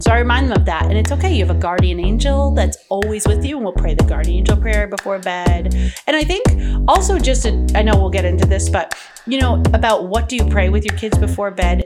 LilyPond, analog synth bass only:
\new Staff \with { instrumentName = "Analog synth bass" } { \clef bass \time 4/4 \key e \phrygian \tempo 4 = 61 d,8 r16 e,4 r16 g,,16 d,8 r16 e,16 e,16 r16 e,,16 | a,,4 r8 b,,8 r16 g,,16 g,,8 b,,16 g,,16 b,,8 | e,4 r8 e,8 r16 d,16 d,8 f,16 f,16 r16 b,,16 | }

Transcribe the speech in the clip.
So I remind them of that. And it's okay. You have a guardian angel that's always with you. And we'll pray the guardian angel prayer before bed. And I think also just, to, I know we'll get into this, but you know, about what do you pray with your kids before bed?